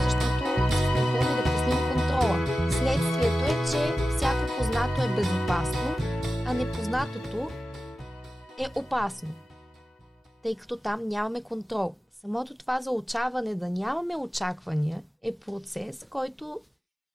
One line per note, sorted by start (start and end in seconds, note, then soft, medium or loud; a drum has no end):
0.00 0.38 B1 loud
0.00 0.35 D#4 medium
0.00 0.36 F#4 medium
0.00 2.18 F#4 loud
0.00 0.36 B4 loud
0.00 2.18 D#5 medium
0.00 2.18 B5 loud
0.18 cajon slap loud
0.18 tambourine loud
0.18 muted conga medium
0.45 0.65 D#4 medium
0.45 0.65 F#4 medium
0.45 0.65 B4 loud
0.45 cajon slap soft
0.45 tambourine medium
0.57 0.68 B1 loud
0.69 0.92 F#1 loud
0.69 0.90 D#4 medium
0.69 0.91 F#4 medium
0.69 0.91 B4 medium
0.69 cajon slap loud
0.69 tambourine loud
0.69 high conga medium
0.95 1.38 B2 loud
0.95 1.15 D#4 medium
0.95 1.16 F#4 medium
0.95 1.16 B4 medium
0.95 cajon bass medium
0.95 tambourine medium
0.95 muted conga soft
1.21 1.41 D#4 loud
1.21 1.41 F#4 medium
1.21 1.41 B4 loud
1.21 cajon bass medium
1.21 cajon slap loud
1.21 tambourine medium
1.45 1.89 D#2 loud
1.45 1.65 D#4 loud
1.45 1.66 F#4 loud
1.45 1.66 B4 loud
1.45 cajon bass loud
1.45 tambourine medium
1.45 muted conga medium
1.45 low conga medium
1.70 1.90 D#4 loud
1.70 1.91 F#4 loud
1.70 1.91 B4 loud
1.70 cajon slap loud
1.70 tambourine loud
1.70 high conga medium
1.95 2.17 D#2 loud
1.95 2.16 D#4 medium
1.95 2.16 F#4 medium
1.95 2.17 B4 loud
1.95 tambourine medium
1.95 high conga medium
2.21 2.43 E2 medium
2.21 2.41 E4 loud
2.21 4.19 G#4 medium
2.21 2.41 G#4 loud
2.21 2.42 B4 loud
2.21 4.19 E5 loud
2.21 4.19 C#6 medium
2.21 cajon bass loud
2.21 cajon slap loud
2.21 tambourine loud
2.21 muted conga medium
2.46 2.66 E4 medium
2.46 2.67 G#4 medium
2.46 2.67 B4 loud
2.46 cajon bass medium
2.46 tambourine medium
2.46 muted conga soft
2.58 2.69 E2 loud
2.71 2.93 B1 loud
2.71 2.91 E4 medium
2.71 2.92 G#4 medium
2.71 2.92 B4 medium
2.71 cajon slap loud
2.71 tambourine loud
2.71 high conga medium
2.96 3.18 E3 loud
2.96 3.17 E4 medium
2.96 3.17 G#4 medium
2.96 3.17 B4 medium
2.96 cajon bass loud
2.96 tambourine medium
2.96 muted conga soft
2.96 low conga medium
3.21 3.43 E2 loud
3.21 3.42 E4 medium
3.21 3.42 G#4 medium
3.21 3.42 B4 loud
3.21 cajon bass loud
3.21 cajon slap loud
3.21 tambourine medium
3.46 3.90 B2 loud
3.46 3.67 E4 loud
3.46 3.67 G#4 loud
3.46 3.68 B4 loud
3.46 cajon bass loud
3.46 tambourine medium
3.46 muted conga medium
3.46 low conga medium
3.71 3.92 E4 loud
3.71 3.92 G#4 loud
3.71 3.93 B4 loud
3.71 cajon slap loud
3.71 tambourine loud
3.71 high conga medium
3.85 high conga medium
3.96 4.18 A#1 loud
3.96 4.17 E4 medium
3.96 4.17 G#4 medium
3.96 4.18 B4 medium
3.96 tambourine medium
3.96 high conga medium
4.21 4.43 B1 loud
4.21 4.42 D#4 loud
4.21 5.95 F#4 medium
4.21 4.43 F#4 loud
4.21 4.43 B4 loud
4.21 5.95 D#5 medium
4.21 5.95 B5 medium
4.21 cajon bass loud
4.21 cajon slap loud
4.21 tambourine loud
4.21 muted conga medium
4.46 4.67 D#4 medium
4.46 4.68 F#4 medium
4.46 4.68 B4 loud
4.46 cajon slap soft
4.46 tambourine medium
4.60 4.71 B1 loud
4.72 4.94 F#1 loud
4.72 4.92 D#4 medium
4.72 4.92 F#4 medium
4.72 4.93 B4 medium
4.72 cajon slap loud
4.72 tambourine loud
4.72 high conga medium
4.97 5.19 B2 loud
4.97 5.17 D#4 medium
4.97 5.18 F#4 medium
4.97 5.18 B4 medium
4.97 cajon bass medium
4.97 tambourine medium
4.97 muted conga soft
5.22 5.44 F#2 loud
5.22 5.43 D#4 medium
5.22 5.44 F#4 medium
5.22 5.44 B4 loud
5.22 cajon bass medium
5.22 cajon slap loud
5.22 tambourine medium
5.47 5.91 B1 loud
5.47 5.67 D#4 loud
5.47 5.68 F#4 loud
5.47 5.68 B4 loud
5.47 cajon bass loud
5.47 tambourine medium
5.47 muted conga medium
5.47 low conga medium
5.72 5.93 D#4 loud
5.72 5.93 F#4 loud
5.72 5.94 B4 loud
5.72 cajon slap loud
5.72 tambourine loud
5.72 high conga medium
5.98 6.20 A1 medium
5.98 6.39 C#4 medium
5.98 7.95 E4 loud
5.98 6.40 E4 medium
5.98 7.95 C#5 loud
5.98 7.96 A5 loud
5.98 cajon bass loud
5.98 cajon slap soft
5.98 tambourine medium
5.98 high conga medium
6.02 6.40 A4 medium
6.22 6.55 A1 loud
6.22 cajon slap loud
6.22 tambourine loud
6.22 muted conga soft
6.48 6.69 C#4 medium
6.48 6.69 E4 medium
6.48 6.69 A4 loud
6.48 tambourine medium
6.61 6.72 A1 medium
6.73 6.95 E2 loud
6.73 6.93 C#4 medium
6.73 6.93 E4 medium
6.73 6.94 A4 loud
6.73 cajon slap loud
6.73 tambourine loud
6.73 high conga medium
6.99 7.20 A2 loud
6.99 7.18 C#4 medium
6.99 7.19 E4 medium
6.99 7.19 A4 medium
6.99 cajon bass loud
6.99 tambourine medium
6.99 muted conga medium
7.23 7.45 A1 loud
7.23 7.43 C#4 loud
7.23 7.43 E4 medium
7.23 7.44 A4 medium
7.23 cajon bass medium
7.23 cajon slap loud
7.23 tambourine medium
7.49 7.92 C#2 loud
7.49 7.69 C#4 loud
7.49 7.69 E4 loud
7.49 7.69 A4 loud
7.49 cajon bass medium
7.49 tambourine medium
7.49 muted conga medium
7.49 low conga medium
7.73 7.93 C#4 loud
7.73 7.93 E4 loud
7.73 7.94 A4 loud
7.73 cajon slap loud
7.73 tambourine loud
7.73 high conga medium
7.98 8.42 B1 loud
7.98 8.39 D#4 medium
7.98 10.21 F#4 medium
7.98 8.39 F#4 medium
7.98 8.40 B4 loud
7.98 10.21 D#5 loud
7.98 10.21 B5 loud
7.98 cajon bass loud
7.98 cajon slap soft
7.98 tambourine medium
7.98 high conga medium
8.24 cajon slap loud
8.24 tambourine loud
8.24 muted conga soft
8.49 8.68 D#4 medium
8.49 8.69 F#4 medium
8.49 8.69 B4 loud
8.49 cajon slap soft
8.49 tambourine medium
8.61 8.72 B1 loud
8.74 8.95 F#1 loud
8.74 8.94 D#4 medium
8.74 8.94 F#4 medium
8.74 8.94 B4 medium
8.74 cajon slap loud
8.74 tambourine loud
8.74 high conga medium
8.99 9.21 B2 loud
8.99 9.19 D#4 medium
8.99 9.20 F#4 medium
8.99 9.20 B4 medium
8.99 cajon bass loud
8.99 tambourine medium
8.99 muted conga soft
9.24 9.46 F#2 loud
9.24 9.44 D#4 loud
9.24 9.44 F#4 medium
9.24 9.45 B4 loud
9.24 cajon bass medium
9.24 cajon slap loud
9.24 tambourine medium
9.49 9.92 D#2 loud
9.49 9.69 D#4 loud
9.49 9.70 F#4 loud
9.49 9.70 B4 loud
9.49 cajon bass loud
9.49 tambourine medium
9.49 muted conga medium
9.49 low conga medium
9.74 9.94 D#4 loud
9.74 9.95 F#4 loud
9.74 9.95 B4 loud
9.74 cajon slap loud
9.74 tambourine loud
9.74 high conga medium
9.99 10.21 A#1 loud
9.99 10.20 D#4 medium
9.99 10.20 F#4 medium
9.99 10.21 B4 medium
9.99 tambourine medium
9.99 high conga medium
10.24 10.46 B1 loud
10.24 10.44 D#4 loud
10.24 12.21 F#4 medium
10.24 10.45 F#4 loud
10.24 10.45 B4 loud
10.24 12.22 D#5 loud
10.24 12.22 B5 loud
10.24 cajon bass loud
10.24 cajon slap loud
10.24 tambourine loud
10.24 muted conga medium
10.49 10.70 D#4 medium
10.49 10.70 F#4 medium
10.49 10.71 B4 loud
10.49 cajon bass loud
10.49 tambourine medium
10.49 muted conga soft
10.62 10.73 B1 loud
10.74 10.96 F#1 loud
10.74 10.95 D#4 medium
10.74 10.95 F#4 medium
10.74 10.95 B4 medium
10.74 cajon slap loud
10.74 tambourine loud
10.74 high conga medium
10.99 11.21 B2 loud
10.99 11.19 D#4 medium
10.99 11.20 F#4 medium
10.99 11.20 B4 medium
10.99 cajon bass medium
10.99 tambourine medium
10.99 muted conga soft
11.24 11.47 B1 loud
11.24 11.61 D#3 loud
11.24 11.61 F#3 loud
11.24 11.61 B3 loud
11.24 11.44 D#4 medium
11.24 11.45 F#4 medium
11.24 11.61 F#4 loud
11.24 11.45 B4 loud
11.24 cajon bass medium
11.24 cajon slap medium
11.24 tambourine medium
11.49 11.93 D#2 loud
11.49 11.69 D#4 loud
11.49 11.70 F#4 loud
11.49 11.70 B4 loud
11.49 cajon slap medium
11.49 tambourine medium
11.49 muted conga medium
11.49 low conga medium
11.64 cajon slap medium
11.74 11.94 D#4 loud
11.74 11.95 F#4 loud
11.74 11.95 B4 loud
11.74 cajon slap medium
11.74 tambourine loud
11.74 high conga medium
12.00 12.22 A#1 loud
12.00 12.20 D#4 medium
12.00 12.20 F#4 medium
12.00 12.20 B4 loud
12.00 cajon slap medium
12.00 tambourine medium
12.00 high conga medium
12.14 cajon slap loud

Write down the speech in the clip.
Защото се страхуваме да пуснем контрола. Следствието е, че всяко познато е безопасно, а непознатото е опасно, тъй като там нямаме контрол. Самото това заучаване да нямаме очаквания е процес, който